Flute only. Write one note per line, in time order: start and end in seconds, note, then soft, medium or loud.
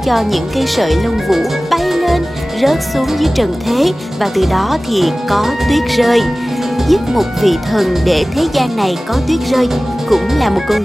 0.59 1.21 A#4 medium
1.19 1.49 C#5 medium
1.50 1.57 C#5 medium
1.78 2.37 D#5 medium
2.35 3.54 E5 medium
5.01 5.42 G#5 medium
5.42 5.85 A#5 loud
5.88 6.49 A#5 medium
6.47 7.08 G#5 medium
7.07 7.66 F#5 medium
7.64 8.23 D#5 medium
10.00 10.60 A#4 medium
10.59 10.78 C#5 loud